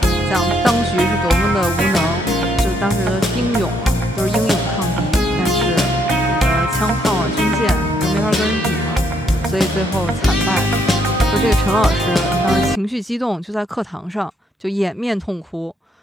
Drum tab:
CC |----------------|----------------|----------------|----------------|
HH |x-x-x-x-x-xxx-x-|x-x-x-x-x-xxx-x-|x-x-x-x-x-x-x-x-|x-x-x-x-x-xxx-x-|
SD |----o-------o---|----o-------o---|----o-------o---|----o-------o---|
BD |o-------o-------|o-------o-------|o-------o-------|o-------o-o-----|

CC |x---------------|
HH |-xxx-xxxxxxx-xox|
SD |----o-------o---|
BD |o-----o-o-o-----|